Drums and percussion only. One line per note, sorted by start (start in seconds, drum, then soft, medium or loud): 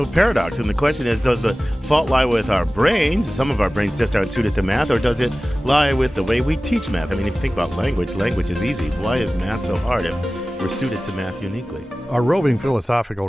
0.04 shekere medium
0.15 kick loud
0.15 snare loud
0.15 tambourine medium
0.15 shekere medium
0.27 shekere soft
0.39 open hi-hat loud
0.39 tambourine medium
0.52 shekere medium
0.63 kick loud
0.63 tambourine medium
0.63 shekere medium
0.75 shekere soft
0.87 open hi-hat loud
0.87 tambourine medium
1.00 shekere medium
1.11 kick loud
1.11 snare loud
1.11 tambourine medium
1.11 shekere medium
1.24 shekere soft
1.35 open hi-hat loud
1.35 tambourine medium
1.48 shekere medium
1.59 kick loud
1.59 tambourine medium
1.59 shekere medium
1.71 shekere soft
1.83 open hi-hat loud
1.83 tambourine medium
1.96 shekere medium
2.07 kick loud
2.07 snare loud
2.07 tambourine medium
2.07 shekere medium
2.19 shekere soft
2.31 snare medium
2.31 open hi-hat loud
2.31 tambourine medium
2.43 open hi-hat medium
2.43 shekere medium
2.55 kick loud
2.55 tambourine medium
2.55 shekere medium
2.68 shekere soft
2.79 open hi-hat medium
2.79 open hi-hat loud
2.92 snare medium
2.92 open hi-hat medium
2.92 shekere medium
3.03 kick loud
3.03 snare loud
3.03 tambourine medium
3.03 shekere medium
3.16 shekere soft
3.27 open hi-hat loud
3.27 tambourine medium
3.39 snare soft
3.39 shekere medium
3.51 kick loud
3.51 closed hi-hat soft
3.51 tambourine medium
3.51 shekere medium
3.64 finger snap medium
3.64 closed hi-hat soft
3.64 shekere soft
3.75 open hi-hat loud
3.75 tambourine medium
3.87 closed hi-hat soft
3.87 shekere medium
3.99 kick loud
3.99 snare loud
3.99 closed hi-hat soft
3.99 tambourine medium
3.99 shekere medium
4.12 closed hi-hat soft
4.12 shekere soft
4.23 open hi-hat loud
4.23 tambourine medium
4.35 finger snap medium
4.35 closed hi-hat soft
4.35 shekere medium
4.47 kick loud
4.47 closed hi-hat soft
4.47 tambourine medium
4.47 shekere medium
4.59 closed hi-hat soft
4.59 shekere soft
4.71 open hi-hat loud
4.71 tambourine medium
4.83 closed hi-hat soft
4.83 shekere medium
4.95 kick loud
4.95 snare loud
4.95 closed hi-hat medium
4.95 tambourine medium
4.95 shekere medium
5.08 closed hi-hat soft
5.08 shekere soft
5.19 open hi-hat loud
5.19 tambourine medium
5.31 closed hi-hat soft
5.31 shekere medium
5.43 kick loud
5.43 closed hi-hat medium
5.43 tambourine medium
5.43 shekere medium
5.55 closed hi-hat soft
5.55 shekere soft
5.67 open hi-hat medium
5.67 tambourine medium
5.80 closed hi-hat soft
5.80 shekere medium
5.91 kick loud
5.91 snare loud
5.91 closed hi-hat soft
5.91 tambourine medium
5.91 shekere medium
6.04 closed hi-hat soft
6.04 shekere soft
6.15 snare medium
6.15 open hi-hat loud
6.15 tambourine medium
6.28 finger snap medium
6.28 open hi-hat medium
6.28 shekere medium
6.39 kick loud
6.39 closed hi-hat soft
6.39 tambourine medium
6.39 shekere medium
6.51 closed hi-hat soft
6.51 shekere soft
6.63 open hi-hat loud
6.63 open hi-hat medium
6.75 snare medium
6.75 open hi-hat medium
6.75 shekere medium
6.87 kick loud
6.87 snare loud
6.87 tambourine medium
6.87 shekere medium
7.00 closed hi-hat soft
7.00 shekere soft
7.11 open hi-hat loud
7.11 tambourine medium
7.24 snare soft
7.24 closed hi-hat soft
7.24 shekere medium
7.35 kick loud
7.35 closed hi-hat medium
7.35 tambourine medium
7.35 shekere medium
7.47 finger snap medium
7.47 closed hi-hat soft
7.47 shekere soft
7.59 open hi-hat loud
7.59 tambourine medium
7.72 closed hi-hat medium
7.72 shekere medium
7.83 kick loud
7.83 snare loud
7.83 closed hi-hat soft
7.83 tambourine medium
7.83 shekere medium
7.96 closed hi-hat soft
7.96 shekere soft
8.07 open hi-hat loud
8.07 tambourine medium
8.20 finger snap medium
8.20 closed hi-hat medium
8.20 shekere medium
8.31 kick loud
8.31 closed hi-hat medium
8.31 tambourine medium
8.31 shekere medium
8.43 closed hi-hat soft
8.43 shekere soft
8.55 open hi-hat loud
8.55 tambourine medium
8.67 closed hi-hat medium
8.67 shekere medium
8.79 kick loud
8.79 snare loud
8.79 closed hi-hat medium
8.79 tambourine medium
8.79 shekere medium
8.91 closed hi-hat soft
8.91 shekere soft
9.03 open hi-hat medium
9.03 tambourine medium
9.16 closed hi-hat medium
9.16 shekere medium
9.27 kick loud
9.27 closed hi-hat medium
9.27 tambourine medium
9.27 shekere medium
9.40 finger snap medium
9.40 closed hi-hat soft
9.40 shekere soft
9.51 open hi-hat medium
9.51 tambourine medium
9.64 closed hi-hat medium
9.64 shekere medium
9.75 kick loud
9.75 snare loud
9.75 closed hi-hat medium
9.75 tambourine medium
9.75 shekere medium
9.88 closed hi-hat soft
9.88 shekere soft
9.99 snare medium
9.99 open hi-hat loud
9.99 tambourine medium
10.11 finger snap medium
10.11 open hi-hat medium
10.11 shekere medium
10.23 closed hi-hat medium
10.23 tambourine medium
10.23 shekere medium
10.35 closed hi-hat soft
10.35 shekere soft
10.47 open hi-hat loud
10.47 open hi-hat medium
10.59 snare soft
10.59 open hi-hat medium
10.59 shekere medium
10.71 snare loud
10.71 closed hi-hat medium
10.71 tambourine medium
10.71 shekere medium
10.83 snare loud
10.83 closed hi-hat soft
10.83 tambourine medium
10.83 shekere soft
10.95 open hi-hat loud
10.95 tambourine medium
11.08 snare soft
11.08 closed hi-hat medium
11.08 shekere medium
11.19 crash medium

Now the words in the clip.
a paradox. And the question is, does the fault lie with our brains? Some of our brains just aren't suited to math, or does it lie with the way we teach math? I mean, if you think about language, language is easy. Why is math so hard if we're suited to math uniquely? Our roving philosophical